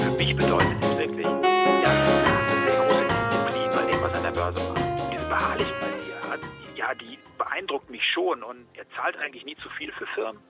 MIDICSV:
0, 0, Header, 1, 7, 480
1, 0, Start_track
1, 0, Key_signature, -5, "major"
1, 0, Tempo, 416089
1, 208, Time_signature, 4, 2, 24, 8
1, 12080, End_track
2, 0, Start_track
2, 0, Title_t, "Upright piano"
2, 0, Program_c, 0, 0
2, 0, Note_on_c, 0, 66, 87
2, 0, Note_on_c, 0, 68, 78
2, 0, Note_on_c, 0, 72, 102
2, 150, Note_off_c, 0, 66, 0
2, 154, Note_off_c, 0, 68, 0
2, 156, Note_off_c, 0, 72, 0
2, 467, Note_on_c, 0, 65, 84
2, 474, Note_on_c, 0, 68, 77
2, 481, Note_on_c, 0, 73, 89
2, 635, Note_off_c, 0, 65, 0
2, 638, Note_off_c, 0, 68, 0
2, 642, Note_off_c, 0, 73, 0
2, 703, Note_on_c, 0, 68, 25
2, 703, Note_on_c, 0, 73, 26
2, 746, Note_off_c, 0, 68, 0
2, 746, Note_off_c, 0, 73, 0
2, 938, Note_on_c, 0, 65, 93
2, 948, Note_on_c, 0, 68, 83
2, 951, Note_on_c, 0, 73, 93
2, 1111, Note_off_c, 0, 65, 0
2, 1116, Note_off_c, 0, 68, 0
2, 1117, Note_off_c, 0, 73, 0
2, 1420, Note_on_c, 0, 65, 85
2, 1429, Note_on_c, 0, 68, 88
2, 1436, Note_on_c, 0, 73, 97
2, 1592, Note_off_c, 0, 65, 0
2, 1596, Note_off_c, 0, 68, 0
2, 1600, Note_off_c, 0, 73, 0
2, 1901, Note_on_c, 0, 65, 84
2, 1906, Note_on_c, 0, 68, 73
2, 1911, Note_on_c, 0, 73, 99
2, 2072, Note_off_c, 0, 65, 0
2, 2075, Note_off_c, 0, 68, 0
2, 2077, Note_off_c, 0, 73, 0
2, 2376, Note_on_c, 0, 65, 94
2, 2386, Note_on_c, 0, 68, 84
2, 2390, Note_on_c, 0, 73, 102
2, 2550, Note_off_c, 0, 65, 0
2, 2555, Note_off_c, 0, 68, 0
2, 2557, Note_off_c, 0, 73, 0
2, 2613, Note_on_c, 0, 73, 25
2, 2615, Note_on_c, 0, 68, 23
2, 2661, Note_off_c, 0, 68, 0
2, 2661, Note_off_c, 0, 73, 0
2, 2863, Note_on_c, 0, 65, 84
2, 2867, Note_on_c, 0, 68, 74
2, 2876, Note_on_c, 0, 73, 96
2, 3033, Note_off_c, 0, 65, 0
2, 3035, Note_off_c, 0, 68, 0
2, 3040, Note_off_c, 0, 73, 0
2, 3339, Note_on_c, 0, 65, 85
2, 3345, Note_on_c, 0, 68, 82
2, 3354, Note_on_c, 0, 73, 93
2, 3511, Note_off_c, 0, 65, 0
2, 3514, Note_off_c, 0, 68, 0
2, 3518, Note_off_c, 0, 73, 0
2, 3815, Note_on_c, 0, 65, 90
2, 3821, Note_on_c, 0, 68, 80
2, 3829, Note_on_c, 0, 73, 99
2, 3989, Note_off_c, 0, 65, 0
2, 3992, Note_off_c, 0, 68, 0
2, 3996, Note_off_c, 0, 73, 0
2, 4296, Note_on_c, 0, 65, 83
2, 4302, Note_on_c, 0, 70, 83
2, 4309, Note_on_c, 0, 73, 99
2, 4469, Note_off_c, 0, 65, 0
2, 4472, Note_off_c, 0, 70, 0
2, 4476, Note_off_c, 0, 73, 0
2, 4773, Note_on_c, 0, 65, 82
2, 4780, Note_on_c, 0, 70, 77
2, 4787, Note_on_c, 0, 73, 94
2, 4947, Note_off_c, 0, 65, 0
2, 4951, Note_off_c, 0, 70, 0
2, 4954, Note_off_c, 0, 73, 0
2, 5257, Note_on_c, 0, 65, 91
2, 5261, Note_on_c, 0, 70, 76
2, 5271, Note_on_c, 0, 73, 90
2, 5430, Note_off_c, 0, 65, 0
2, 5431, Note_off_c, 0, 70, 0
2, 5437, Note_off_c, 0, 73, 0
2, 5741, Note_on_c, 0, 65, 92
2, 5750, Note_on_c, 0, 70, 72
2, 5757, Note_on_c, 0, 73, 86
2, 5911, Note_off_c, 0, 65, 0
2, 5916, Note_off_c, 0, 70, 0
2, 5919, Note_off_c, 0, 73, 0
2, 6222, Note_on_c, 0, 63, 82
2, 6230, Note_on_c, 0, 67, 82
2, 6238, Note_on_c, 0, 73, 97
2, 6392, Note_off_c, 0, 63, 0
2, 6396, Note_off_c, 0, 67, 0
2, 6400, Note_off_c, 0, 73, 0
2, 6457, Note_on_c, 0, 67, 25
2, 6459, Note_on_c, 0, 73, 30
2, 6502, Note_off_c, 0, 67, 0
2, 6502, Note_off_c, 0, 73, 0
2, 6701, Note_on_c, 0, 63, 80
2, 6710, Note_on_c, 0, 67, 80
2, 6718, Note_on_c, 0, 73, 101
2, 6871, Note_off_c, 0, 63, 0
2, 6876, Note_off_c, 0, 67, 0
2, 6879, Note_off_c, 0, 73, 0
2, 7177, Note_on_c, 0, 63, 86
2, 7183, Note_on_c, 0, 67, 74
2, 7187, Note_on_c, 0, 73, 87
2, 7349, Note_off_c, 0, 63, 0
2, 7352, Note_off_c, 0, 67, 0
2, 7354, Note_off_c, 0, 73, 0
2, 7660, Note_on_c, 0, 63, 87
2, 7669, Note_on_c, 0, 67, 83
2, 7674, Note_on_c, 0, 73, 98
2, 7831, Note_off_c, 0, 63, 0
2, 7835, Note_off_c, 0, 67, 0
2, 7837, Note_off_c, 0, 73, 0
2, 8141, Note_on_c, 0, 63, 86
2, 8149, Note_on_c, 0, 68, 85
2, 8155, Note_on_c, 0, 72, 101
2, 8311, Note_off_c, 0, 63, 0
2, 8315, Note_off_c, 0, 68, 0
2, 8318, Note_off_c, 0, 72, 0
2, 8380, Note_on_c, 0, 68, 24
2, 8380, Note_on_c, 0, 72, 27
2, 8423, Note_off_c, 0, 68, 0
2, 8423, Note_off_c, 0, 72, 0
2, 8625, Note_on_c, 0, 63, 84
2, 8632, Note_on_c, 0, 68, 76
2, 8639, Note_on_c, 0, 72, 99
2, 8793, Note_off_c, 0, 63, 0
2, 8797, Note_off_c, 0, 68, 0
2, 8800, Note_off_c, 0, 72, 0
2, 9101, Note_on_c, 0, 63, 94
2, 9109, Note_on_c, 0, 68, 76
2, 9113, Note_on_c, 0, 72, 98
2, 9271, Note_off_c, 0, 63, 0
2, 9275, Note_off_c, 0, 68, 0
2, 9277, Note_off_c, 0, 72, 0
2, 9580, Note_on_c, 0, 63, 90
2, 9585, Note_on_c, 0, 68, 78
2, 9592, Note_on_c, 0, 72, 91
2, 9750, Note_off_c, 0, 63, 0
2, 9753, Note_off_c, 0, 68, 0
2, 9756, Note_off_c, 0, 72, 0
2, 12080, End_track
3, 0, Start_track
3, 0, Title_t, "Tenor saxophone"
3, 0, Program_c, 1, 66
3, 1651, Note_on_c, 1, 66, 101
3, 2122, Note_on_c, 1, 63, 96
3, 2140, Note_off_c, 1, 66, 0
3, 2607, Note_on_c, 1, 61, 104
3, 2624, Note_off_c, 1, 63, 0
3, 3079, Note_on_c, 1, 60, 102
3, 3096, Note_off_c, 1, 61, 0
3, 3453, Note_on_c, 1, 61, 94
3, 3470, Note_off_c, 1, 60, 0
3, 3556, Note_off_c, 1, 61, 0
3, 3563, Note_on_c, 1, 58, 95
3, 4052, Note_on_c, 1, 60, 81
3, 4069, Note_off_c, 1, 58, 0
3, 5009, Note_off_c, 1, 60, 0
3, 5489, Note_on_c, 1, 65, 96
3, 5968, Note_on_c, 1, 63, 100
3, 5986, Note_off_c, 1, 65, 0
3, 6447, Note_off_c, 1, 63, 0
3, 6457, Note_on_c, 1, 61, 102
3, 6846, Note_on_c, 1, 72, 89
3, 6864, Note_off_c, 1, 61, 0
3, 6908, Note_on_c, 1, 70, 118
3, 6925, Note_off_c, 1, 72, 0
3, 7652, Note_on_c, 1, 68, 99
3, 7670, Note_off_c, 1, 70, 0
3, 9324, Note_off_c, 1, 68, 0
3, 12080, End_track
4, 0, Start_track
4, 0, Title_t, "Hollow-body jazz guitar"
4, 0, Program_c, 2, 26
4, 458, Note_on_c, 2, 56, 84
4, 472, Note_on_c, 2, 61, 97
4, 474, Note_on_c, 2, 65, 107
4, 579, Note_off_c, 2, 56, 0
4, 585, Note_off_c, 2, 61, 0
4, 586, Note_off_c, 2, 65, 0
4, 942, Note_on_c, 2, 56, 92
4, 948, Note_on_c, 2, 61, 87
4, 960, Note_on_c, 2, 65, 98
4, 1060, Note_off_c, 2, 56, 0
4, 1063, Note_off_c, 2, 61, 0
4, 1070, Note_off_c, 2, 65, 0
4, 1430, Note_on_c, 2, 56, 74
4, 1440, Note_on_c, 2, 61, 78
4, 1442, Note_on_c, 2, 65, 83
4, 1545, Note_off_c, 2, 56, 0
4, 1549, Note_off_c, 2, 61, 0
4, 1551, Note_off_c, 2, 65, 0
4, 1904, Note_on_c, 2, 56, 81
4, 1910, Note_on_c, 2, 61, 87
4, 1919, Note_on_c, 2, 65, 80
4, 2022, Note_off_c, 2, 56, 0
4, 2024, Note_off_c, 2, 61, 0
4, 2029, Note_off_c, 2, 65, 0
4, 2379, Note_on_c, 2, 56, 94
4, 2391, Note_on_c, 2, 61, 88
4, 2394, Note_on_c, 2, 65, 92
4, 2499, Note_off_c, 2, 56, 0
4, 2505, Note_off_c, 2, 61, 0
4, 2506, Note_off_c, 2, 65, 0
4, 2856, Note_on_c, 2, 56, 81
4, 2860, Note_on_c, 2, 61, 91
4, 2867, Note_on_c, 2, 65, 81
4, 2977, Note_off_c, 2, 56, 0
4, 2980, Note_off_c, 2, 61, 0
4, 2983, Note_off_c, 2, 65, 0
4, 3346, Note_on_c, 2, 56, 95
4, 3352, Note_on_c, 2, 61, 82
4, 3359, Note_on_c, 2, 65, 94
4, 3462, Note_off_c, 2, 56, 0
4, 3465, Note_off_c, 2, 61, 0
4, 3469, Note_off_c, 2, 65, 0
4, 3820, Note_on_c, 2, 56, 80
4, 3828, Note_on_c, 2, 61, 82
4, 3838, Note_on_c, 2, 65, 101
4, 3939, Note_off_c, 2, 56, 0
4, 3943, Note_off_c, 2, 61, 0
4, 3948, Note_off_c, 2, 65, 0
4, 4303, Note_on_c, 2, 58, 82
4, 4314, Note_on_c, 2, 65, 94
4, 4315, Note_on_c, 2, 61, 108
4, 4420, Note_off_c, 2, 58, 0
4, 4426, Note_off_c, 2, 61, 0
4, 4426, Note_off_c, 2, 65, 0
4, 4783, Note_on_c, 2, 58, 94
4, 4786, Note_on_c, 2, 61, 80
4, 4791, Note_on_c, 2, 65, 94
4, 4900, Note_off_c, 2, 58, 0
4, 4902, Note_off_c, 2, 61, 0
4, 4904, Note_off_c, 2, 65, 0
4, 5271, Note_on_c, 2, 58, 80
4, 5276, Note_on_c, 2, 61, 89
4, 5280, Note_on_c, 2, 65, 99
4, 5384, Note_off_c, 2, 58, 0
4, 5386, Note_off_c, 2, 61, 0
4, 5389, Note_off_c, 2, 65, 0
4, 5752, Note_on_c, 2, 58, 83
4, 5757, Note_on_c, 2, 61, 90
4, 5762, Note_on_c, 2, 65, 89
4, 5865, Note_off_c, 2, 58, 0
4, 5867, Note_off_c, 2, 61, 0
4, 5870, Note_off_c, 2, 65, 0
4, 6230, Note_on_c, 2, 55, 92
4, 6236, Note_on_c, 2, 61, 96
4, 6242, Note_on_c, 2, 63, 100
4, 6343, Note_off_c, 2, 55, 0
4, 6346, Note_off_c, 2, 61, 0
4, 6349, Note_off_c, 2, 63, 0
4, 6707, Note_on_c, 2, 55, 91
4, 6713, Note_on_c, 2, 61, 86
4, 6714, Note_on_c, 2, 63, 90
4, 6822, Note_off_c, 2, 55, 0
4, 6825, Note_off_c, 2, 61, 0
4, 6825, Note_off_c, 2, 63, 0
4, 7186, Note_on_c, 2, 55, 80
4, 7194, Note_on_c, 2, 61, 81
4, 7202, Note_on_c, 2, 63, 93
4, 7301, Note_off_c, 2, 55, 0
4, 7305, Note_off_c, 2, 61, 0
4, 7309, Note_off_c, 2, 63, 0
4, 7655, Note_on_c, 2, 55, 85
4, 7660, Note_on_c, 2, 61, 78
4, 7667, Note_on_c, 2, 63, 95
4, 7776, Note_off_c, 2, 55, 0
4, 7778, Note_off_c, 2, 61, 0
4, 7781, Note_off_c, 2, 63, 0
4, 8135, Note_on_c, 2, 56, 91
4, 8143, Note_on_c, 2, 60, 95
4, 8148, Note_on_c, 2, 63, 94
4, 8256, Note_off_c, 2, 56, 0
4, 8260, Note_off_c, 2, 60, 0
4, 8262, Note_off_c, 2, 63, 0
4, 8614, Note_on_c, 2, 56, 90
4, 8621, Note_on_c, 2, 60, 99
4, 8626, Note_on_c, 2, 63, 96
4, 8735, Note_off_c, 2, 56, 0
4, 8739, Note_off_c, 2, 60, 0
4, 8741, Note_off_c, 2, 63, 0
4, 9087, Note_on_c, 2, 56, 72
4, 9096, Note_on_c, 2, 60, 89
4, 9104, Note_on_c, 2, 63, 99
4, 9212, Note_off_c, 2, 56, 0
4, 9216, Note_off_c, 2, 60, 0
4, 9220, Note_off_c, 2, 63, 0
4, 9569, Note_on_c, 2, 56, 75
4, 9576, Note_on_c, 2, 60, 91
4, 9583, Note_on_c, 2, 63, 88
4, 9693, Note_off_c, 2, 56, 0
4, 9696, Note_off_c, 2, 60, 0
4, 9699, Note_off_c, 2, 63, 0
4, 12080, End_track
5, 0, Start_track
5, 0, Title_t, "Fingered electric bass"
5, 0, Program_c, 3, 33
5, 0, Note_on_c, 3, 36, 81
5, 140, Note_off_c, 3, 36, 0
5, 217, Note_on_c, 3, 37, 102
5, 621, Note_off_c, 3, 37, 0
5, 691, Note_on_c, 3, 32, 90
5, 1098, Note_off_c, 3, 32, 0
5, 2136, Note_on_c, 3, 37, 99
5, 2541, Note_off_c, 3, 37, 0
5, 2611, Note_on_c, 3, 32, 83
5, 3017, Note_off_c, 3, 32, 0
5, 3091, Note_on_c, 3, 34, 90
5, 3498, Note_off_c, 3, 34, 0
5, 3570, Note_on_c, 3, 32, 97
5, 3977, Note_off_c, 3, 32, 0
5, 4048, Note_on_c, 3, 34, 97
5, 4456, Note_off_c, 3, 34, 0
5, 4527, Note_on_c, 3, 41, 82
5, 4935, Note_off_c, 3, 41, 0
5, 5010, Note_on_c, 3, 41, 102
5, 5417, Note_off_c, 3, 41, 0
5, 5495, Note_on_c, 3, 37, 92
5, 5899, Note_off_c, 3, 37, 0
5, 5970, Note_on_c, 3, 39, 103
5, 6377, Note_off_c, 3, 39, 0
5, 6450, Note_on_c, 3, 34, 89
5, 6856, Note_off_c, 3, 34, 0
5, 6936, Note_on_c, 3, 34, 100
5, 7340, Note_off_c, 3, 34, 0
5, 7409, Note_on_c, 3, 37, 96
5, 7816, Note_off_c, 3, 37, 0
5, 7900, Note_on_c, 3, 32, 95
5, 8302, Note_off_c, 3, 32, 0
5, 8372, Note_on_c, 3, 39, 82
5, 8777, Note_off_c, 3, 39, 0
5, 8856, Note_on_c, 3, 39, 83
5, 9259, Note_off_c, 3, 39, 0
5, 9335, Note_on_c, 3, 30, 89
5, 9739, Note_off_c, 3, 30, 0
5, 12080, End_track
6, 0, Start_track
6, 0, Title_t, "Muted hollow-body jazz guitar strokes"
6, 1175, Note_on_c, 9, 29, 41
6, 1290, Note_off_c, 9, 29, 0
6, 1657, Note_on_c, 9, 29, 41
6, 1772, Note_off_c, 9, 29, 0
6, 3089, Note_on_c, 9, 29, 41
6, 3205, Note_off_c, 9, 29, 0
6, 3577, Note_on_c, 9, 29, 42
6, 3692, Note_off_c, 9, 29, 0
6, 5017, Note_on_c, 9, 29, 40
6, 5132, Note_off_c, 9, 29, 0
6, 5505, Note_on_c, 9, 29, 38
6, 5620, Note_off_c, 9, 29, 0
6, 6933, Note_on_c, 9, 29, 43
6, 7049, Note_off_c, 9, 29, 0
6, 8845, Note_on_c, 9, 29, 51
6, 8960, Note_off_c, 9, 29, 0
6, 12080, End_track
7, 0, Start_track
7, 0, Title_t, "Drums"
7, 209, Note_on_c, 9, 42, 62
7, 325, Note_off_c, 9, 42, 0
7, 461, Note_on_c, 9, 54, 84
7, 470, Note_on_c, 9, 42, 85
7, 576, Note_off_c, 9, 54, 0
7, 585, Note_off_c, 9, 42, 0
7, 686, Note_on_c, 9, 42, 54
7, 690, Note_on_c, 9, 37, 103
7, 691, Note_on_c, 9, 36, 102
7, 801, Note_off_c, 9, 42, 0
7, 806, Note_off_c, 9, 36, 0
7, 806, Note_off_c, 9, 37, 0
7, 944, Note_on_c, 9, 42, 86
7, 963, Note_on_c, 9, 54, 73
7, 1059, Note_off_c, 9, 42, 0
7, 1078, Note_off_c, 9, 54, 0
7, 2131, Note_on_c, 9, 49, 105
7, 2246, Note_off_c, 9, 49, 0
7, 2377, Note_on_c, 9, 54, 90
7, 2384, Note_on_c, 9, 42, 87
7, 2492, Note_off_c, 9, 54, 0
7, 2499, Note_off_c, 9, 42, 0
7, 2602, Note_on_c, 9, 42, 60
7, 2606, Note_on_c, 9, 37, 111
7, 2609, Note_on_c, 9, 36, 109
7, 2717, Note_off_c, 9, 42, 0
7, 2722, Note_off_c, 9, 37, 0
7, 2724, Note_off_c, 9, 36, 0
7, 2860, Note_on_c, 9, 42, 83
7, 2868, Note_on_c, 9, 54, 73
7, 2975, Note_off_c, 9, 42, 0
7, 2983, Note_off_c, 9, 54, 0
7, 3100, Note_on_c, 9, 42, 74
7, 3215, Note_off_c, 9, 42, 0
7, 3329, Note_on_c, 9, 54, 80
7, 3345, Note_on_c, 9, 37, 84
7, 3349, Note_on_c, 9, 42, 105
7, 3444, Note_off_c, 9, 54, 0
7, 3460, Note_off_c, 9, 37, 0
7, 3464, Note_off_c, 9, 42, 0
7, 3564, Note_on_c, 9, 42, 71
7, 3569, Note_on_c, 9, 36, 110
7, 3571, Note_on_c, 9, 37, 104
7, 3679, Note_off_c, 9, 42, 0
7, 3684, Note_off_c, 9, 36, 0
7, 3686, Note_off_c, 9, 37, 0
7, 3817, Note_on_c, 9, 54, 93
7, 3819, Note_on_c, 9, 42, 93
7, 3933, Note_off_c, 9, 54, 0
7, 3935, Note_off_c, 9, 42, 0
7, 4043, Note_on_c, 9, 42, 56
7, 4159, Note_off_c, 9, 42, 0
7, 4282, Note_on_c, 9, 54, 99
7, 4302, Note_on_c, 9, 42, 84
7, 4397, Note_off_c, 9, 54, 0
7, 4417, Note_off_c, 9, 42, 0
7, 4519, Note_on_c, 9, 42, 57
7, 4524, Note_on_c, 9, 37, 105
7, 4525, Note_on_c, 9, 36, 97
7, 4635, Note_off_c, 9, 42, 0
7, 4639, Note_off_c, 9, 37, 0
7, 4641, Note_off_c, 9, 36, 0
7, 4771, Note_on_c, 9, 42, 76
7, 4790, Note_on_c, 9, 54, 71
7, 4886, Note_off_c, 9, 42, 0
7, 4905, Note_off_c, 9, 54, 0
7, 5008, Note_on_c, 9, 42, 76
7, 5124, Note_off_c, 9, 42, 0
7, 5250, Note_on_c, 9, 54, 87
7, 5266, Note_on_c, 9, 42, 107
7, 5365, Note_off_c, 9, 54, 0
7, 5381, Note_off_c, 9, 42, 0
7, 5491, Note_on_c, 9, 36, 113
7, 5492, Note_on_c, 9, 42, 67
7, 5499, Note_on_c, 9, 37, 104
7, 5606, Note_off_c, 9, 36, 0
7, 5607, Note_off_c, 9, 42, 0
7, 5614, Note_off_c, 9, 37, 0
7, 5733, Note_on_c, 9, 42, 94
7, 5751, Note_on_c, 9, 54, 90
7, 5849, Note_off_c, 9, 42, 0
7, 5866, Note_off_c, 9, 54, 0
7, 5973, Note_on_c, 9, 42, 58
7, 6088, Note_off_c, 9, 42, 0
7, 6211, Note_on_c, 9, 54, 92
7, 6220, Note_on_c, 9, 42, 93
7, 6326, Note_off_c, 9, 54, 0
7, 6335, Note_off_c, 9, 42, 0
7, 6441, Note_on_c, 9, 42, 58
7, 6445, Note_on_c, 9, 37, 117
7, 6448, Note_on_c, 9, 36, 106
7, 6556, Note_off_c, 9, 42, 0
7, 6560, Note_off_c, 9, 37, 0
7, 6564, Note_off_c, 9, 36, 0
7, 6704, Note_on_c, 9, 42, 88
7, 6708, Note_on_c, 9, 54, 65
7, 6820, Note_off_c, 9, 42, 0
7, 6823, Note_off_c, 9, 54, 0
7, 6936, Note_on_c, 9, 42, 64
7, 7052, Note_off_c, 9, 42, 0
7, 7176, Note_on_c, 9, 54, 81
7, 7180, Note_on_c, 9, 37, 73
7, 7184, Note_on_c, 9, 42, 96
7, 7291, Note_off_c, 9, 54, 0
7, 7295, Note_off_c, 9, 37, 0
7, 7299, Note_off_c, 9, 42, 0
7, 7410, Note_on_c, 9, 36, 110
7, 7411, Note_on_c, 9, 42, 67
7, 7418, Note_on_c, 9, 37, 109
7, 7526, Note_off_c, 9, 36, 0
7, 7526, Note_off_c, 9, 42, 0
7, 7533, Note_off_c, 9, 37, 0
7, 7661, Note_on_c, 9, 46, 53
7, 7676, Note_on_c, 9, 54, 91
7, 7776, Note_off_c, 9, 46, 0
7, 7791, Note_off_c, 9, 54, 0
7, 7895, Note_on_c, 9, 42, 63
7, 8010, Note_off_c, 9, 42, 0
7, 8136, Note_on_c, 9, 54, 97
7, 8147, Note_on_c, 9, 42, 85
7, 8252, Note_off_c, 9, 54, 0
7, 8262, Note_off_c, 9, 42, 0
7, 8365, Note_on_c, 9, 42, 60
7, 8369, Note_on_c, 9, 36, 107
7, 8369, Note_on_c, 9, 37, 103
7, 8480, Note_off_c, 9, 42, 0
7, 8484, Note_off_c, 9, 37, 0
7, 8485, Note_off_c, 9, 36, 0
7, 8620, Note_on_c, 9, 42, 74
7, 8628, Note_on_c, 9, 54, 69
7, 8736, Note_off_c, 9, 42, 0
7, 8743, Note_off_c, 9, 54, 0
7, 8849, Note_on_c, 9, 42, 75
7, 8965, Note_off_c, 9, 42, 0
7, 9082, Note_on_c, 9, 54, 79
7, 9099, Note_on_c, 9, 37, 76
7, 9103, Note_on_c, 9, 42, 99
7, 9198, Note_off_c, 9, 54, 0
7, 9215, Note_off_c, 9, 37, 0
7, 9219, Note_off_c, 9, 42, 0
7, 9330, Note_on_c, 9, 36, 109
7, 9331, Note_on_c, 9, 38, 62
7, 9445, Note_off_c, 9, 36, 0
7, 9447, Note_off_c, 9, 38, 0
7, 9491, Note_on_c, 9, 45, 81
7, 9583, Note_on_c, 9, 54, 96
7, 9606, Note_off_c, 9, 45, 0
7, 9649, Note_on_c, 9, 43, 117
7, 9699, Note_off_c, 9, 54, 0
7, 9765, Note_off_c, 9, 43, 0
7, 12080, End_track
0, 0, End_of_file